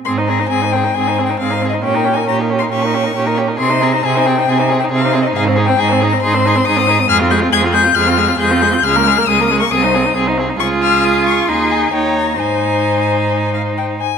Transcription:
<<
  \new Staff \with { instrumentName = "Violin" } { \time 4/4 \key aes \major \tempo 4 = 136 c'''8 bes''8 aes''8 g''8 \tuplet 3/2 { aes''4 g''8 f''4 ees''8 } | \tuplet 3/2 { g''4 aes''8 bes''4 c'''8 } des'''4. r8 | c'''8 bes''8 aes''8 g''8 \tuplet 3/2 { aes''4 g''8 f''4 ees''8 } | \tuplet 3/2 { f''4 g''8 aes''4 bes''8 } c'''4 ees'''4 |
f'''8 g'''8 aes'''8 g'''8 f'''4 g'''4 | f'''4 ees'''8. des'''16 ees'''4 r4 | des'''8 f'''8 ees'''8 des'''8 c'''8 aes''8 g''8 bes''8 | aes''2~ aes''8 f''8 g''8 aes''8 | }
  \new Staff \with { instrumentName = "Violin" } { \time 4/4 \key aes \major aes'16 c''16 aes'16 c''16 aes'16 c''16 aes'16 c''16 aes'16 c''16 aes'16 c''16 aes'16 c''16 aes'16 c''16 | g'16 bes'16 g'16 bes'16 g'16 bes'16 g'16 bes'16 g'16 bes'16 g'16 bes'16 g'16 bes'16 g'16 bes'16 | aes'16 c''16 aes'16 c''16 aes'16 c''16 aes'16 c''16 aes'16 c''16 aes'16 c''16 aes'16 c''16 aes'16 c''16 | aes'16 c''16 aes'16 c''16 aes'16 c''16 aes'16 c''16 aes'16 c''16 aes'16 c''16 aes'16 c''16 aes'16 c''16 |
aes'16 f'16 aes'16 f'16 aes'16 f'16 aes'16 f'16 aes'16 f'16 aes'16 f'16 aes'16 f'16 aes'16 f'16 | aes'16 bes'16 aes'16 bes'16 aes'16 bes'16 aes'16 bes'16 aes'16 c''16 aes'16 c''16 aes'16 c''16 aes'16 c''16 | aes'2 aes'4 des''4 | c''2.~ c''8 r8 | }
  \new Staff \with { instrumentName = "Viola" } { \time 4/4 \key aes \major c'16 ees'16 c'16 ees'16 c'16 ees'16 c'16 ees'16 c'16 ees'16 c'16 ees'16 c'16 ees'16 c'16 ees'16 | des'16 ees'16 des'16 ees'16 des'16 ees'16 des'16 ees'16 des'16 ees'16 des'16 ees'16 des'16 ees'16 des'16 ees'16 | c'16 ees'16 c'16 ees'16 c'16 ees'16 c'16 ees'16 c'16 ees'16 c'16 ees'16 c'16 ees'16 c'16 ees'16 | ees'16 c'16 ees'16 c'16 ees'16 c'16 ees'16 c'16 ees'16 c'16 ees'16 c'16 ees'16 c'16 ees'16 c'16 |
aes16 c'16 aes16 c'16 aes16 c'16 aes16 c'16 aes16 c'16 aes16 c'16 aes16 c'16 aes16 c'16 | aes16 bes16 aes16 bes16 aes16 bes16 aes16 bes16 c'16 ees'16 c'16 ees'16 c'16 ees'16 c'16 ees'16 | f'2 ees'4 ees'4 | ees'2.~ ees'8 r8 | }
  \new Staff \with { instrumentName = "Cello" } { \clef bass \time 4/4 \key aes \major aes,4 aes,4 aes,4 aes,4 | bes,4 bes,4 bes,4 bes,4 | c4 c4 c4 c4 | aes,4 aes,4 aes,4 aes,4 |
f,4 f,4 f,4 f,4 | des,4 des,4 c,4 c,4 | des,2 ees,4 ees,4 | aes,2.~ aes,8 r8 | }
>>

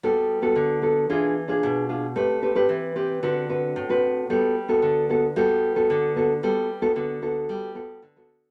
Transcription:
\new Staff \with { instrumentName = "Nylon-string guitar" } { \time 4/4 \key g \major \tempo 4 = 113 << { <b fis' a'>8. <b fis' a'>8. <b fis' a'>8 <d' f' gis'>8 r16 <d' f' gis'>8. <d' f' gis'>16 r16 | <c' g' b'>8 <c' g' b'>16 <c' g' b'>8. <c' g' b'>8 <c' fis' b'>8 <c' fis' b'>8. <c' fis' b'>8. | <b fis' a'>8 r16 <b fis' a'>8. <b fis' a'>16 r16 <b fis' a'>8. <b fis' a'>8. <b fis' a'>16 r16 | <b fis' a'>8 r16 <b fis' a'>16 <b fis' a'>8 <b fis' a'>4 <b fis' a'>8 r16 <b fis' a'>8. | } \\ { g4 d4 e4 b,4 | a4 e4 d4 a,4 | g4 d4 g4 d4 | g4 d4 g4 d4 | } >> }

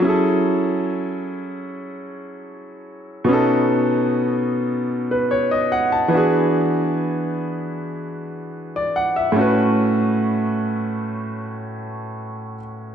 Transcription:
\new Staff \with { instrumentName = "Grand piano" } { \time 4/4 \key fis \minor \tempo 4 = 74 << { r1 | r2 r16 b'16 cis''16 dis''16 fis''16 a''8 r16 | r2 r8. d''16 fis''16 e''8 r16 | r1 | } \\ { <fis cis' e' gis' a'>1 | <b, b cis' dis' a'>2.~ <b, b cis' dis' a'>8 <e b d' fis' gis'>8~ | <e b d' fis' gis'>2.~ <e b d' fis' gis'>8 <a, a cis' fis' b'>8~ | <a, a cis' fis' b'>2.~ <a, a cis' fis' b'>8 r8 | } >> }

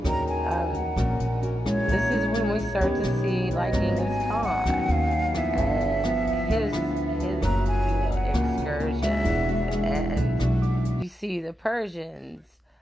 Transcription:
<<
  \new Staff \with { instrumentName = "Flute" } { \time 4/4 \key ees \minor \tempo 4 = 130 bes''8 aes''4 ges''4. r8 des''8~ | des''4. r2 ees''8~ | ees''8 aes''4 ges''4 f''4 fes''8~ | fes''2.~ fes''8 r8 |
bes''8 aes''4 ges''4. r8 fes''8~ | fes''4. r2 r8 | }
  \new Staff \with { instrumentName = "Tine electric piano" } { \time 4/4 \key ees \minor << { r1 | r1 | r1 | r2 r8 b''8 e''4 |
r1 | r2. d'''4 | } \\ { <ges' des'' ees'' bes''>1 | <aes' des'' fes'' bes''>2 <g' des'' ees'' b''>2 | <ges' ces'' des'' bes''>1 | <b' e'' a''>2.~ <b' e'' a''>8 <f' b' e'' a''>8 |
<ges' bes' des'' ges'''>1 | <e' gis' d'' fis''>1 | } >> }
  \new Staff \with { instrumentName = "Nylon-string guitar" } { \time 4/4 \key ees \minor << { <des' ges' bes'>2 <des' ges' bes'>8 r8 <des' ges' bes'>8 <aes des' fes'>8~ | <aes des' fes'>8 <aes des' fes'>8 <aes des' fes'>8 r8 <b des' g'>8 <b des' g'>4. | <ges ces' des'>2 <ges ces' des'>4 r8 <f ces' fes'>8~ | <f ces' fes'>4 <f b e'>4 r8 <f b e'>4. |
<bes des' f'>2 <bes des' f'>8 r8 <bes des' f'>8 <aes d' ges'>8~ | <aes d' ges'>8 <gis d' fis'>8 <gis d' fis'>4 r8 <gis d' fis'>4. | } \\ { ees2 bes,2 | bes,2 ees2 | aes,2 ees2 | g,2 d2 |
ges2 des2 | e2 b,2 | } >> }
  \new Staff \with { instrumentName = "Upright bass" } { \clef bass \time 4/4 \key ees \minor ees,2 bes,,8 bes,,4. | bes,,2 ees,8 b,,4. | aes,,2 ees,8 ees,4. | g,,2 d,8 d,4. |
ges,,2 des,8 des,4. | e,,2 b,,8 b,,4. | }
  \new DrumStaff \with { instrumentName = "Drums" } \drummode { \time 4/4 <hh bd ss>8 hh8 hh8 <hh bd>8 <hh bd ss>8 hh8 hh8 <hh bd ss>8 | <hh bd>8 hh8 <hh ss>8 <hh bd>8 <hh bd>8 <hh ss>8 hh8 <hh bd>8 | <hh bd ss>8 hh8 hh8 <hh bd>8 <hh bd ss>8 hh8 hh8 <hh bd ss>8 | <hh bd>8 hh8 <hh ss>8 <hh bd>8 <hh bd>8 <hh ss>8 hh8 <hh bd>8 |
<hh bd ss>8 hh8 hh8 <hh bd>8 <hh bd ss>8 hh8 hh8 <hh bd ss>8 | <hh bd>8 hh8 <hh ss>8 <hh bd>8 <hh bd>8 <hh ss>8 hh8 <hh bd>8 | }
>>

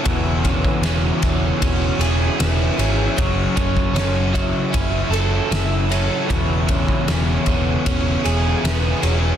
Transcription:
<<
  \new Staff \with { instrumentName = "Overdriven electric guitar" } { \time 4/4 \key e \mixolydian \tempo 4 = 77 e8 cis'8 gis'8 b8 cis'8 gis'8 b8 gis'8 | fis8 cis'8 a'8 e'8 cis'8 a'8 e'8 a'8 | e8 cis'8 gis'8 b8 cis'8 gis'8 b8 gis'8 | }
  \new Staff \with { instrumentName = "Overdriven electric guitar" } { \time 4/4 \key e \mixolydian e8 d8 cis'8 d8 cis'8 gis'8 e'8 cis'8 | fis8 cis'8 cis'8 fis8 cis'8 a'8 e'8 cis'8 | e8 d8 cis'8 d8 cis'8 gis'8 b8 cis'8 | }
  \new Staff \with { instrumentName = "Twelve-string acoustic guitar" } { \time 4/4 \key e \mixolydian fis8 cis'8 fis8 cis'4 gis'4 fis8 | cis'8 cis'8 cis'8 cis'8 e'8 a'8 e'8 cis'8 | fis8 cis'8 fis8 cis'4 gis'4 fis8 | }
  \new Staff \with { instrumentName = "Overdriven electric guitar" } { \clef bass \time 4/4 \key e \mixolydian <e, b, e>1 | <fis, cis fis>1 | <e, b, e>1 | }
  \new Staff \with { instrumentName = "Fingered electric bass" } { \clef bass \time 4/4 \key e \mixolydian e,,4 e,,8 e,,8 e,,8 e,,8 e,,8 gis,,8 | fis,,8 fis,,8 fis,,4 fis,,8 fis,,8 fis,,4 | e,,4 e,,8 e,,8 e,,8 e,,8 e,,8 e,,8 | }
  \new DrumStaff \with { instrumentName = "Drums" } \drummode { \time 4/4 <bd cymr>8 <bd cymr>16 bd16 <cymr sn>8 <bd cymr sn>8 <bd cymr>8 cymr8 <cymr sn>8 cymr8 | <bd cymr>8 <bd cymr>16 bd16 <cymr sn>8 <bd cymr>8 <bd cymr>8 cymr8 <cymr sn>8 cymr8 | <bd cymr>8 <bd cymr>16 bd16 <cymr sn>8 <bd cymr>8 <bd cymr>8 cymr8 <cymr sn>8 cymr8 | }
>>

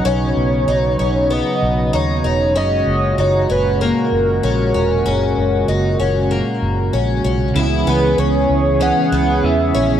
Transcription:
<<
  \new Staff \with { instrumentName = "Soft synth lead" } { \time 4/4 \key fis \mixolydian \tempo 4 = 96 cis''2 dis''4 cis''4 | dis''4 cis''8 b'8 ais'2~ | ais'2. r4 | r8 b'8 cis''4 fis''4 e''4 | }
  \new Staff \with { instrumentName = "Twelve-string acoustic guitar" } { \time 4/4 \key fis \mixolydian cis'4 dis'8 cis'8 b4 dis'8 dis'8 | cis'4 dis'8 cis'8 ais4 cis'8 cis'8 | cis'4 dis'8 cis'8 ais4 cis'8 cis'8 | e'8 b8 cis'4 cis'8 b4 cis'8 | }
  \new Staff \with { instrumentName = "Analog synth pad" } { \time 4/4 \key fis \mixolydian << { <fis b dis'>1 | <ais, gis fis'>1~ | <ais, gis fis'>1 | <b cis' gis'>1 | } \\ { cis1~ | cis1~ | cis1 | e1 | } >> }
  \new Staff \with { instrumentName = "Clean electric guitar" } { \time 4/4 \key fis \mixolydian r1 | r1 | r1 | <cis gis b e'>2 <cis gis b e'>4 <cis gis b e'>4 | }
  \new Staff \with { instrumentName = "Fingered electric bass" } { \clef bass \time 4/4 \key fis \mixolydian b,,8 b,,8 b,,8 b,,8. r16 b,,8 dis,8 e,,8 | fis,,8 fis,,8 fis,,8 fis,,8. r16 fis,,8 ais,,8 e,,8 | fis,,8 fis,,8 fis,,8 fis,,8. r16 fis,,8 ais,,8 b,,8 | cis,8 cis,8 cis,8 cis,8. r16 cis,8 e,8 ais,,8 | }
>>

